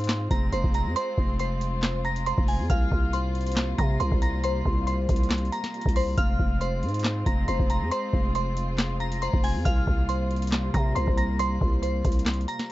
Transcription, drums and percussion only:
0.04 closed hi-hat medium
0.09 snare loud
0.09 clap loud
0.09 closed hi-hat medium
0.31 kick loud
0.31 closed hi-hat medium
0.53 closed hi-hat medium
0.64 kick loud
0.74 closed hi-hat medium
0.96 closed hi-hat loud
1.18 kick medium
1.39 closed hi-hat medium
1.61 closed hi-hat medium
1.83 snare loud
1.83 clap loud
1.83 closed hi-hat medium
2.05 closed hi-hat soft
2.16 closed hi-hat medium
2.26 closed hi-hat medium
2.38 kick loud
2.48 open hi-hat medium
2.70 kick loud
2.70 closed hi-hat medium
2.92 kick medium
3.13 closed hi-hat medium
3.35 closed hi-hat soft
3.41 closed hi-hat medium
3.47 closed hi-hat medium
3.52 closed hi-hat medium
3.57 snare loud
3.57 clap loud
3.57 closed hi-hat medium
3.78 kick loud
3.78 closed hi-hat medium
4.00 closed hi-hat medium
4.12 kick loud
4.22 closed hi-hat medium
4.44 closed hi-hat medium
4.65 kick medium
4.87 closed hi-hat medium
5.09 kick loud
5.09 closed hi-hat medium
5.16 closed hi-hat medium
5.23 closed hi-hat medium
5.31 snare loud
5.31 clap loud
5.31 closed hi-hat medium
5.38 closed hi-hat soft
5.45 closed hi-hat soft
5.52 closed hi-hat medium
5.64 snare medium
5.64 closed hi-hat soft
5.74 closed hi-hat soft
5.81 closed hi-hat medium
5.86 kick loud
5.86 closed hi-hat medium
5.96 open hi-hat medium
6.18 kick loud
6.18 closed hi-hat medium
6.39 kick medium
6.61 closed hi-hat medium
6.83 closed hi-hat soft
6.89 closed hi-hat medium
6.94 closed hi-hat medium
6.99 closed hi-hat medium
7.04 snare loud
7.04 clap loud
7.04 closed hi-hat medium
7.26 kick medium
7.26 closed hi-hat medium
7.48 closed hi-hat medium
7.60 kick loud
7.70 closed hi-hat medium
7.92 closed hi-hat medium
8.13 kick medium
8.35 closed hi-hat medium
8.57 closed hi-hat medium
8.78 snare loud
8.78 clap loud
8.78 closed hi-hat medium
9.00 closed hi-hat soft
9.12 closed hi-hat medium
9.22 closed hi-hat medium
9.33 kick loud
9.44 open hi-hat medium
9.65 kick loud
9.65 closed hi-hat medium
9.87 kick medium
10.09 closed hi-hat medium
10.31 closed hi-hat soft
10.36 closed hi-hat medium
10.42 closed hi-hat medium
10.47 closed hi-hat medium
10.52 snare loud
10.52 clap loud
10.52 closed hi-hat medium
10.74 kick loud
10.74 closed hi-hat medium
10.96 closed hi-hat medium
11.07 kick loud
11.18 closed hi-hat medium
11.39 closed hi-hat loud
11.61 kick medium
11.83 closed hi-hat medium
12.05 kick loud
12.05 closed hi-hat medium
12.12 closed hi-hat medium
12.19 closed hi-hat medium
12.26 snare loud
12.26 clap loud
12.26 closed hi-hat medium
12.34 closed hi-hat soft
12.41 closed hi-hat soft
12.48 closed hi-hat medium
12.59 snare medium
12.59 closed hi-hat soft

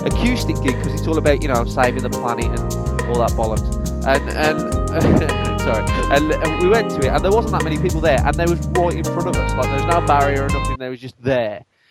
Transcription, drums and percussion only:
0.11 kick loud
0.11 closed hi-hat medium
0.11 cabasa soft
0.26 closed hi-hat soft
0.26 cabasa soft
0.40 cabasa medium
0.55 low conga medium
0.55 cabasa soft
0.68 cross-stick loud
0.68 closed hi-hat medium
0.68 cabasa soft
0.83 closed hi-hat soft
0.83 high conga medium
0.83 cabasa soft
0.97 cabasa medium
1.13 cabasa soft
1.25 kick loud
1.25 closed hi-hat medium
1.25 high conga medium
1.25 cabasa soft
1.42 closed hi-hat soft
1.42 cabasa soft
1.54 kick medium
1.54 high conga medium
1.54 cabasa medium
1.71 cabasa soft
1.83 cross-stick medium
1.83 closed hi-hat medium
1.83 cabasa soft
1.99 closed hi-hat soft
1.99 cabasa soft
2.13 low conga medium
2.13 cabasa medium
2.28 cabasa soft
2.41 kick loud
2.41 closed hi-hat medium
2.41 cabasa soft
2.57 closed hi-hat soft
2.57 cabasa soft
2.71 cabasa medium
2.86 low conga medium
2.86 cabasa soft
2.99 cross-stick medium
2.99 closed hi-hat medium
2.99 cabasa soft
3.15 closed hi-hat soft
3.15 high conga loud
3.15 low conga medium
3.15 cabasa soft
3.28 kick medium
3.28 cabasa medium
3.43 kick medium
3.43 closed hi-hat soft
3.43 cabasa soft
3.56 kick loud
3.56 closed hi-hat medium
3.56 cabasa soft
3.72 closed hi-hat soft
3.72 cabasa soft
3.84 high conga medium
3.84 cabasa medium
4.01 high conga medium
4.01 cabasa soft
4.15 cross-stick medium
4.15 closed hi-hat medium
4.15 cabasa soft
4.30 cross-stick soft
4.30 closed hi-hat soft
4.30 cabasa soft
4.43 cabasa medium
4.58 high conga medium
4.58 cabasa soft
4.72 kick loud
4.72 closed hi-hat medium
4.72 cabasa soft
4.88 closed hi-hat soft
4.88 cabasa soft
5.01 cabasa medium
5.15 low conga medium
5.15 cabasa soft
5.29 cross-stick medium
5.29 closed hi-hat medium
5.29 cabasa soft
5.44 closed hi-hat soft
5.44 high conga medium
5.44 cabasa soft
5.59 cabasa medium
5.74 cabasa soft
5.87 kick loud
5.87 closed hi-hat medium
5.87 high conga medium
5.87 cabasa soft
6.03 closed hi-hat soft
6.03 cabasa soft
6.16 kick medium
6.16 high conga medium
6.16 cabasa medium
6.32 cabasa soft
6.45 cross-stick medium
6.45 closed hi-hat medium
6.45 cabasa soft
6.61 closed hi-hat soft
6.61 cabasa soft
6.74 low conga medium
6.74 cabasa medium
6.90 cabasa soft
7.02 kick loud
7.02 closed hi-hat medium
7.02 cabasa soft
7.18 closed hi-hat soft
7.18 cabasa soft
7.31 cabasa medium
7.47 low conga medium
7.47 cabasa soft
7.60 cross-stick medium
7.60 closed hi-hat medium
7.60 cabasa soft
7.76 closed hi-hat soft
7.76 high conga medium
7.76 low conga medium
7.76 cabasa soft
7.89 kick medium
7.89 cabasa medium
8.05 kick medium
8.05 cabasa soft
8.18 kick loud
8.18 closed hi-hat medium
8.18 cabasa soft
8.33 closed hi-hat soft
8.33 cabasa soft
8.47 high conga medium
8.47 cabasa medium
8.62 high conga medium
8.62 cabasa soft
8.75 cross-stick medium
8.75 closed hi-hat medium
8.75 cabasa soft
8.91 cross-stick soft
8.91 closed hi-hat soft
8.91 cabasa soft
9.04 cabasa medium
9.20 high conga medium
9.20 cabasa soft
9.33 kick loud
9.33 closed hi-hat medium
9.33 cabasa soft
9.49 closed hi-hat soft
9.49 cabasa soft
9.63 cabasa medium
9.78 low conga medium
9.78 cabasa soft
9.91 cross-stick medium
9.91 closed hi-hat medium
9.91 cabasa soft
10.07 closed hi-hat soft
10.07 high conga medium
10.07 cabasa soft
10.21 cabasa medium
10.36 cabasa soft
10.49 kick loud
10.49 closed hi-hat medium
10.49 high conga medium
10.49 cabasa soft
10.65 closed hi-hat soft
10.65 cabasa soft

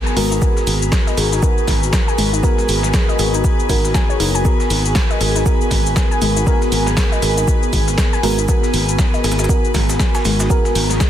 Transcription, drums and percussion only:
0.07 shaker soft
0.17 snare soft
0.17 open hi-hat loud
0.17 open hi-hat medium
0.32 shaker medium
0.42 kick loud
0.42 shaker medium
0.57 snare soft
0.57 shaker soft
0.67 open hi-hat loud
0.67 shaker medium
0.82 shaker medium
0.92 kick loud
0.92 snare loud
0.92 shaker medium
1.07 snare soft
1.07 shaker soft
1.17 open hi-hat loud
1.17 shaker medium
1.32 snare soft
1.32 shaker medium
1.43 kick loud
1.43 shaker medium
1.58 shaker soft
1.68 kick medium
1.68 snare soft
1.68 open hi-hat loud
1.68 shaker medium
1.83 shaker medium
1.93 kick loud
1.93 snare loud
1.93 shaker medium
2.08 shaker soft
2.18 open hi-hat medium
2.18 shaker medium
2.34 shaker medium
2.43 kick loud
2.43 shaker medium
2.58 snare soft
2.58 shaker soft
2.69 open hi-hat loud
2.69 shaker medium
2.83 snare soft
2.83 shaker medium
2.94 kick loud
2.94 snare loud
2.94 shaker medium
3.09 shaker soft
3.19 open hi-hat medium
3.19 shaker medium
3.34 closed hi-hat soft
3.34 shaker medium
3.44 kick loud
3.44 shaker medium
3.60 shaker soft
3.69 kick medium
3.69 open hi-hat loud
3.69 shaker medium
3.84 snare soft
3.84 shaker medium
3.94 kick loud
3.94 snare loud
3.94 shaker medium
4.10 shaker soft
4.20 snare soft
4.20 open hi-hat medium
4.35 shaker medium
4.45 kick loud
4.45 shaker medium
4.60 snare soft
4.60 shaker soft
4.70 open hi-hat loud
4.70 shaker medium
4.85 shaker medium
4.95 kick loud
4.95 snare loud
4.95 shaker medium
5.10 snare soft
5.10 shaker soft
5.21 open hi-hat medium
5.21 shaker medium
5.36 snare soft
5.36 shaker medium
5.46 kick loud
5.46 shaker medium
5.61 shaker soft
5.71 kick medium
5.71 snare soft
5.71 open hi-hat loud
5.71 shaker medium
5.86 shaker medium
5.96 kick loud
5.96 snare loud
5.96 shaker medium
6.12 shaker soft
6.22 open hi-hat medium
6.22 shaker medium
6.37 shaker medium
6.47 kick loud
6.47 shaker medium
6.62 snare soft
6.62 shaker soft
6.72 open hi-hat loud
6.72 shaker medium
6.86 snare soft
6.86 shaker medium
6.97 kick loud
6.97 snare loud
6.97 shaker medium
7.12 shaker soft
7.22 open hi-hat medium
7.22 shaker medium
7.37 closed hi-hat soft
7.37 shaker medium
7.48 kick loud
7.48 shaker medium
7.63 shaker soft
7.73 kick medium
7.73 open hi-hat loud
7.73 shaker medium
7.88 snare soft
7.88 shaker medium
7.98 kick loud
7.98 snare loud
7.98 shaker medium
8.13 shaker soft
8.23 snare soft
8.23 open hi-hat medium
8.38 shaker medium
8.49 kick loud
8.49 shaker medium
8.63 snare soft
8.63 shaker soft
8.74 open hi-hat loud
8.74 shaker medium
8.89 shaker medium
8.98 kick loud
8.98 snare loud
8.98 shaker medium
9.14 snare soft
9.14 shaker soft
9.24 snare medium
9.24 open hi-hat medium
9.24 shaker medium
9.32 snare medium
9.32 shaker medium
9.39 snare medium
9.39 shaker medium
9.44 snare medium
9.44 shaker medium
9.49 kick loud
9.49 shaker medium
9.65 shaker soft
9.74 kick medium
9.74 snare soft
9.74 snare loud
9.74 open hi-hat loud
9.74 shaker medium
9.89 snare loud
9.89 shaker medium
9.99 kick loud
9.99 snare loud
9.99 shaker medium
10.15 snare loud
10.15 shaker medium
10.15 shaker soft
10.25 snare loud
10.25 open hi-hat medium
10.25 shaker medium
10.40 snare loud
10.40 shaker medium
10.50 kick loud
10.50 shaker medium
10.65 snare soft
10.65 shaker soft
10.75 open hi-hat loud
10.75 shaker medium
10.90 snare soft
10.90 shaker medium
11.00 kick loud
11.00 snare loud
11.00 shaker medium

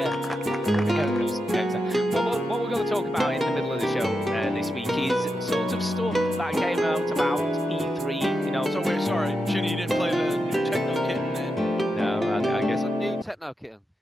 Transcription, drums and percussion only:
0.02 shaker soft
0.23 shaker medium
0.43 shaker medium
0.65 shaker medium
0.86 shaker soft
1.27 shaker medium
1.49 shaker medium
1.70 shaker soft
1.90 shaker medium
2.11 shaker medium
2.32 shaker medium
2.53 shaker soft
2.74 shaker medium
2.95 shaker medium
3.16 shaker medium
3.37 shaker soft
3.79 shaker medium
4.00 shaker medium
4.22 shaker soft
4.64 shaker medium
4.85 shaker medium
5.06 shaker soft
5.27 shaker medium
5.48 shaker medium
5.69 shaker medium
5.90 shaker soft
6.32 shaker medium
6.53 shaker medium
6.74 shaker soft
6.96 shaker medium
7.16 shaker medium
7.37 shaker medium
7.58 shaker soft
7.79 shaker medium
8.00 shaker medium
8.21 shaker medium
8.42 shaker soft
8.63 shaker medium
8.83 shaker medium
9.05 shaker medium
9.26 shaker soft
9.46 shaker soft
9.68 shaker medium
9.88 shaker medium
10.10 shaker soft
10.31 shaker medium
10.52 shaker medium
10.73 shaker medium
10.94 shaker soft
11.35 shaker medium

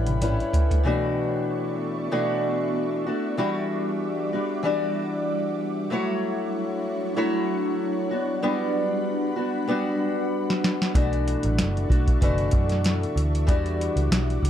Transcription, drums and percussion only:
0.07 closed hi-hat medium
0.07 high tom medium
0.22 closed hi-hat medium
0.22 mid tom medium
0.40 closed hi-hat soft
0.53 closed hi-hat medium
0.53 floor tom loud
0.71 closed hi-hat soft
0.71 floor tom medium
10.50 snare medium
10.64 snare medium
10.82 snare loud
10.95 kick loud
10.95 closed hi-hat loud
11.13 closed hi-hat soft
11.28 closed hi-hat medium
11.43 closed hi-hat medium
11.59 snare loud
11.59 closed hi-hat loud
11.77 closed hi-hat soft
11.90 kick loud
11.90 closed hi-hat medium
12.07 kick medium
12.07 closed hi-hat medium
12.22 kick medium
12.22 closed hi-hat medium
12.38 closed hi-hat soft
12.51 kick loud
12.51 closed hi-hat medium
12.69 snare soft
12.69 closed hi-hat medium
12.84 snare loud
12.84 closed hi-hat medium
13.03 closed hi-hat soft
13.17 closed hi-hat medium
13.35 closed hi-hat medium
13.48 kick loud
13.48 closed hi-hat loud
13.66 closed hi-hat soft
13.81 closed hi-hat medium
13.97 closed hi-hat medium
14.12 snare loud
14.12 closed hi-hat loud
14.30 closed hi-hat soft
14.45 closed hi-hat medium

